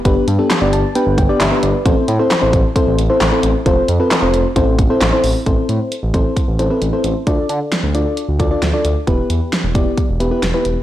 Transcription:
<<
  \new Staff \with { instrumentName = "FM electric piano" } { \time 4/4 \key a \minor \tempo 4 = 133 << { r4. a''8 g''8 g''8 e''8 d''8 | r1 | r1 | r1 |
r1 | r1 | } \\ { <b d' g' b'>8 r16 <b d' g' a'>16 r16 <b d' g' d''>8 r16 <b d' g' b'>8 r16 <b d' g' d''>16 r16 <b d' g' b'>8 r16 | <c' e' a' c''>8 r16 <c' e' a' c''>16 r16 <c' e' a' c''>8 r16 <c' e' a' c''>8 r16 <c' e' a' c''>16 r16 <c' e' a' c''>8 r16 | <c' f' a' c''>8 r16 <c' f' a' b'>16 r16 <c' f' a' c''>8 r16 <c' e' a' c''>8 r16 <c' e' a' c''>16 r16 <c' e' a' c''>8 r16 | <c' e' a' c''>4 r8 <c' e' a' c''>8. r16 <c' e' a' c''>16 <c' e' a' b'>16 r16 <c' e' a' c''>8 r16 |
<d' f' a' d''>4 r8 <d' f' a' d''>8. r16 <d' f' a' d''>16 <d' f' a' d''>16 r16 <d' f' a' d''>8 r16 | <b e' g' b'>4 r8 <b e' g' d''>8. r16 <b e' g' b'>16 <b e' g' b'>16 r16 <b e' g' b'>8 r16 | } >> }
  \new Staff \with { instrumentName = "Analog synth bass" } { \clef bass \time 4/4 \key a \minor g,,16 r16 g,16 r8 g,,16 g,,16 r8 g,,16 g,,16 r16 g,,16 r16 g,,16 r16 | a,,16 r16 a,16 r8 a,,16 a,,16 r8 a,,16 a,,16 r16 a,,16 r16 a,,16 r16 | f,,16 r16 f,16 r8 f,,16 f,,16 r16 a,,16 a,,16 a,,16 r16 a,,16 r16 a,,16 r16 | a,,16 r16 a,16 r8 a,,16 a,,16 r8 a,,16 a,,16 r16 a,,16 r16 a,,16 r16 |
d,16 r16 d16 r8 d,16 d,16 r8 d,16 d,16 r16 d,16 r16 d,16 r16 | e,,16 r16 e,16 r8 e,,16 e,,16 r8 e,,16 e,,16 r16 e,,16 r16 e,,16 r16 | }
  \new DrumStaff \with { instrumentName = "Drums" } \drummode { \time 4/4 <hh bd>8 hh8 <hc hh sn>8 hh8 hh8 <hh bd>8 <hc hh sn>8 hh8 | <hh bd>8 hh8 <hc hh sn>8 <hh bd>8 <hh bd>8 hh8 <hc hh sn>8 hh8 | <hh bd>8 hh8 <hc hh sn>8 hh8 <hh bd>8 <hh bd>8 <hc hh sn>8 hho8 | <hh bd>8 hh8 hh8 <hh bd>8 <hh bd>8 hh8 hh8 hh8 |
<hh bd>8 hh8 <hh sn>8 hh8 hh8 <hh bd>8 <hh sn>8 hh8 | <hh bd>8 hh8 <hh sn>8 <hh bd>8 <hh bd>8 hh8 <hh sn>8 hh8 | }
>>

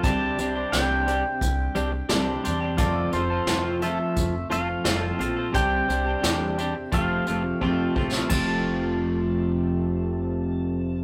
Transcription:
<<
  \new Staff \with { instrumentName = "Pedal steel guitar" } { \time 4/4 \key f \major \tempo 4 = 87 a''4 g''2~ g''8 r8 | d''8 c''4 e''4 f''4. | g''2 f''4. r8 | a''1 | }
  \new Staff \with { instrumentName = "Clean electric guitar" } { \time 4/4 \key f \major <c g c' d' g'>8 <g c' d' g'>16 <c' d' g'>16 <c g c' d' g'>8 <g c' d' g'>8. r16 <g c' d' g'>8 <c g c' d' g'>8 <g c' d' g'>16 <c' d' g'>16 | <f c' f' a'>8 <f c' f' a'>16 <c' f' a'>16 <f c' f' a'>8 <f c' f' a'>8. r16 <f c' f' a'>8 <f c' f' a'>8 <f c' f' a'>16 <c' f' a'>16 | <c g c' d' g'>8 <g c' d' g'>16 <c' d' g'>16 <c g c' d' g'>8 <g c' d' g'>8 <f, c f a c' f'>8 <f a c' f'>8 <f, c f a c' f'>8 <f a c' f'>16 <f a c' f'>16 | <f, c f a c' f'>1 | }
  \new Staff \with { instrumentName = "Steel-string acoustic guitar" } { \time 4/4 \key f \major <c g c' d' g'>8 <c' d' g'>8 <c g c' d' g'>8 <c' d' g'>8 <g c' d' g'>8 <c' d' g'>8 <c g c' d' g'>8 <c' d' g'>8 | <f, c f a c' a'>8 <f a c' a'>8 <f, c f a c' a'>8 <f a c' a'>8 <f a c' a'>8 <f a c' a'>8 <f, c f a c' a'>8 <f a c' a'>8 | <c g c' d' g'>8 <c' d' g'>8 <c g c' d' g'>8 <c' d' g'>8 <f a c' a'>8 <f a c' a'>8 <f, c f a c' a'>8 <f a c' a'>8 | <f, c f a c' a'>1 | }
  \new Staff \with { instrumentName = "Upright bass" } { \clef bass \time 4/4 \key f \major c,8 c,8 c,4 c,8 c,8 c,8 e,8 | f,,8 f,,8 f,,4 f,,8 f,,8 f,,8 bes,,8 | c,8 c,8 e,4 f,,8 f,,8 f,,8 bes,,8 | f,,1 | }
  \new DrumStaff \with { instrumentName = "Drums" } \drummode { \time 4/4 <hh bd>8 hh8 <hh sn>8 hh8 <hh bd>8 hh8 <hh sn>8 hh8 | <hh bd>8 hh8 <hh sn>8 hh8 <hh bd>8 hh8 <hh sn>8 hh8 | <hh bd>8 hh8 <hh sn>8 hh8 <hh bd>8 hh8 bd8 bd16 sn16 | <cymc bd>4 r4 r4 r4 | }
>>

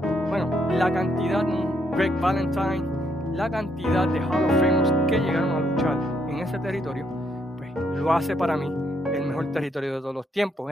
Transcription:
<<
  \new Staff \with { instrumentName = "Grand piano" } { \time 3/4 \key b \major \tempo 4 = 94 dis'8. e'16 fis'8. e'16 dis'4 | cis'2~ cis'8 r8 | b8. dis'16 cis'8 b8 ais16 cis'8. | b2 r4 |
\key fis \major ais'4 ais'4 cis''4 | }
  \new Staff \with { instrumentName = "Grand piano" } { \clef bass \time 3/4 \key b \major << { gis8. gis16 b8. gis16 gis4 | e2~ e8 r8 | dis8. fis16 fis8 r8 cis16 e8. | dis2 r4 |
\key fis \major cis'4. r4. | } \\ { <e,, e,>8 b,8 e8 b,8 e4 | <e,, e,>8 cis8 e8 cis8 e4 | <fis,, fis,>8 dis8 fis,8 dis8 <fis,, fis,>8 cis8 | <b,, b,>8 fis8 b,8 fis8 b,4 |
fis,8 cis8 fis8 cis8 ais8 cis8 | } >> }
>>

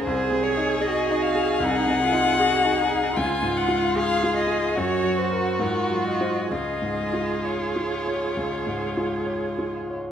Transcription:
<<
  \new Staff \with { instrumentName = "Violin" } { \time 4/4 \key des \major \tempo 4 = 74 c''8 des''8 ees''8 f''8 ges''2 | aes''8 ges''8 f''8 ees''8 des''8 c''8 bes'8 ees''8 | ees''4 des''2~ des''8 r8 | }
  \new Staff \with { instrumentName = "Cello" } { \time 4/4 \key des \major aes'4 ges'4 ees'8 f'8 ges'8 ees'8 | f'4 aes'4 ges'4 f'4 | aes'2.~ aes'8 r8 | }
  \new Staff \with { instrumentName = "Violin" } { \time 4/4 \key des \major aes'1 | f'2 ges'2 | f'2.~ f'8. r16 | }
  \new Staff \with { instrumentName = "Grand piano" } { \time 4/4 \key des \major \tuplet 3/2 { c,8 c8 ees'8 aes'8 ees'8 aes'8 c,8 c8 ees'8 aes'8 ees'8 aes'8 } | \tuplet 3/2 { des,8 aes,8 f'8 aes'8 f'8 aes'8 ges,8 ges8 <ges' bes'>8 aes,8 ges8 <f' c''>8 } | \tuplet 3/2 { des,8 aes,8 f'8 des''8 f'8 des''8 des,8 aes,8 f'8 des''8 f'8 des''8 } | }
>>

